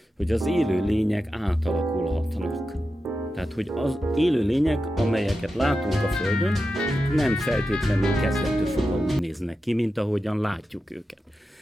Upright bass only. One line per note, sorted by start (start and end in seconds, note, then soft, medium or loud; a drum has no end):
0.20 0.70 D#2 medium
0.85 1.34 D#2 medium
1.47 1.97 D#2 medium
2.10 2.61 D#2 medium
2.74 3.24 D#2 medium
3.38 3.88 D#2 medium
4.01 4.51 D#2 medium
4.66 4.95 D#2 medium
4.97 5.28 G#2 medium
5.29 5.47 F2 medium
5.48 muted upright bass stroke soft
5.60 5.91 D#2 medium
5.93 6.23 G#2 medium
6.23 6.54 G2 medium
6.55 6.86 D#2 medium
6.87 7.18 C#2 medium
7.19 7.37 A#1 medium
7.39 muted upright bass stroke soft
7.50 7.81 F1 medium
7.83 8.13 G#1 medium
8.14 8.44 C2 medium
8.45 8.75 A#1 medium
8.76 9.07 B1 medium
9.07 9.19 C#2 medium